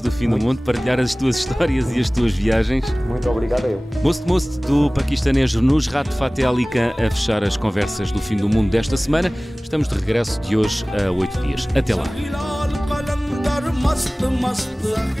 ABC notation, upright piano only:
X:1
M:4/4
L:1/8
Q:"Swing 16ths" 1/4=85
K:Em
V:1 name="Upright piano"
z2 [A,^CEf]3 [A,CEA] z2 | [A,CE^G] z4 [A,B,^DEF] z2 | z [G,A,DF] z3 [G,A,DF] z2 | z4 z [A,^A,DE] z2 |
z3 [A,B,DF] z4 |]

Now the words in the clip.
do fim muito. do mundo, partilhar as tuas histórias e as tuas viagens. Muito obrigado a eu. Most Most do paquistanês Nusrat Fateh Ali Khan a fechar as conversas do fim do mundo desta semana. Estamos de regresso de hoje a oito dias. Até lá.